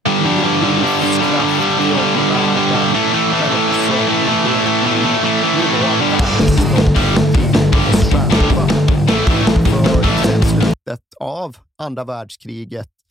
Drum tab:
CC |----------------|----------------|----------------|----------------|
HH |----------------|----------------|----------------|----------------|
SD |----------------|----------------|----------------|----------------|
BD |----------------|----------------|----------------|----------------|

CC |x---------------|----------------|----------------|
HH |----o---o---o---|o---o---o---o---|o---o---o---o---|
SD |--o---o---o---o-|--o---o---o---o-|--o---o---o---o-|
BD |o--oo--oo---o---|o--oo--oo---o---|o--oo--oo---o---|